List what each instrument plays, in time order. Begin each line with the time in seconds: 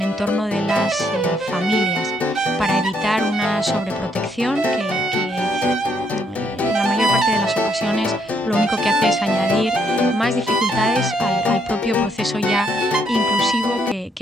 Already playing: violin E5
0.02 steel-string acoustic guitar G3 D4 E4 B4
0.27 steel-string acoustic guitar G3 D4 E4 B4
0.51 steel-string acoustic guitar A2 E3 G3 C4 E4 A4
0.69 violin E5
0.75 steel-string acoustic guitar A2 E3 G3 C4 E4 A4
0.92 violin D5
0.99 steel-string acoustic guitar A2 E3 G3 C4 E4 A4
1.16 violin B4
1.24 steel-string acoustic guitar A2 E3 G3 C4 E4 A4
1.41 violin C5
1.47 steel-string acoustic guitar D3 A3 C4 F#4 A4
1.52 violin D5
1.64 violin F#5
1.72 steel-string acoustic guitar D3 A3 C4 F#4 A4
1.95 steel-string acoustic guitar D3 A3 C4 F#4 A4
2.20 steel-string acoustic guitar D3 A3 C4 F#4 A4
2.35 violin G5
2.45 steel-string acoustic guitar E3 B3 D4 G4
2.61 violin A5
2.69 steel-string acoustic guitar E3 B3 D4 G4
2.84 violin B5
2.93 steel-string acoustic guitar E3 B3 D4 G4, violin A5
3.17 steel-string acoustic guitar E3 B3 D4 G4, violin G5
3.34 violin F#5
3.41 steel-string acoustic guitar A2 E3 G3 C4 E4 A4, violin E5
3.66 steel-string acoustic guitar A2 E3 G3 C4 E4 A4
3.90 steel-string acoustic guitar A2 E3 G3 C4 E4 A4
4.15 steel-string acoustic guitar A2 E3 G3 C4 E4 A4
4.40 steel-string acoustic guitar D3 A3 C4 F#4 A4
4.56 violin E5
4.64 steel-string acoustic guitar D3 A3 C4 F#4 A4
4.81 violin D5
4.89 steel-string acoustic guitar D3 A3 C4 F#4 A4, violin F#5
5.13 steel-string acoustic guitar D3 A3 C4 F#4 A4
5.31 violin G5
5.37 steel-string acoustic guitar G2 D3 F#3 B3 D4 G4
5.61 steel-string acoustic guitar G2 D3 F#3 B3 D4 G4
5.85 steel-string acoustic guitar G2 D3 F#3 B3 D4 G4
6.09 steel-string acoustic guitar G2 D3 F#3 B3 D4 G4
6.35 steel-string acoustic guitar C3 G3 B3 E4 G4
6.59 steel-string acoustic guitar C3 G3 B3 E4 G4
6.63 violin E5
6.76 violin G5
6.83 steel-string acoustic guitar C3 G3 B3 E4 G4, violin A5
6.96 steel-string acoustic guitar B3 E4 G4, violin B5
7.08 steel-string acoustic guitar C3 G3 B3 E4 G4
7.22 violin A5
7.32 steel-string acoustic guitar A2 E3 G3 C#4 E4 A4
7.47 violin E5
7.56 steel-string acoustic guitar A2 E3 G3 C#4 E4 A4
7.81 steel-string acoustic guitar A2 E3 G3 C#4 E4 A4
7.93 steel-string acoustic guitar G3 C#4 E4 A4
8.04 steel-string acoustic guitar A2 E3 G3 C#4 E4 A4
8.28 steel-string acoustic guitar D3 F3 C4 D4 A4
8.53 steel-string acoustic guitar D3 F3 C4 D4 A4, violin F5
8.68 violin G5
8.77 steel-string acoustic guitar D3 F3 C4 D4 A4, violin A5
8.91 steel-string acoustic guitar C4 D4 A4
9.01 steel-string acoustic guitar D3 F3 C4 D4 A4, violin F5
9.26 steel-string acoustic guitar G2 D3 F3 B3 D4 G4, violin E5
9.49 steel-string acoustic guitar G2 D3 F3 B3 D4 G4
9.66 violin F5
9.74 steel-string acoustic guitar G2 D3 F3 B3 D4 G4, violin G5
9.88 steel-string acoustic guitar F3 B3 D4 G4
9.98 steel-string acoustic guitar G2 D3 F3 B3 D4 G4
10.23 steel-string acoustic guitar C3 G3 B3 E4 G4
10.47 steel-string acoustic guitar C3 G3 B3 E4 G4, violin B5
10.61 violin C6
10.71 steel-string acoustic guitar C3 G3 B3 E4 G4, violin A5
10.85 steel-string acoustic guitar B3 E4 G4
10.95 steel-string acoustic guitar C3 G3 B3 E4 G4, violin G5
11.13 violin F5
11.20 steel-string acoustic guitar D#3 A#3 C#4 G4 A#4
11.45 steel-string acoustic guitar D#3 A#3 C#4 G4 A#4
11.69 steel-string acoustic guitar D#3 A#3 C#4 G4 A#4
11.82 steel-string acoustic guitar C#4 G4 A#4
11.93 steel-string acoustic guitar D#3 A#3 C#4 G4 A#4
12.18 steel-string acoustic guitar D3 A3 C4 F#4 A4
12.42 steel-string acoustic guitar D3 A3 C4 F#4 A4, violin F#5
12.60 violin A5
12.67 steel-string acoustic guitar D3 A3 C4 F#4 A4
12.80 steel-string acoustic guitar C4 F#4 A4
12.91 steel-string acoustic guitar D3 A3 C4 F#4 A4, violin C6
13.07 violin B5
13.14 steel-string acoustic guitar G3 B3 E4 G4
13.39 steel-string acoustic guitar G3 B3 E4 G4
13.63 steel-string acoustic guitar G3 B3 E4 G4
13.77 steel-string acoustic guitar B3 E4 G4
13.87 steel-string acoustic guitar G3 B3 E4 G4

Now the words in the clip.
entorno de las familias para evitar una sobreprotección que en la mayor parte de las ocasiones lo único que hace es añadir más dificultades al, propio proceso ya inclusivo que,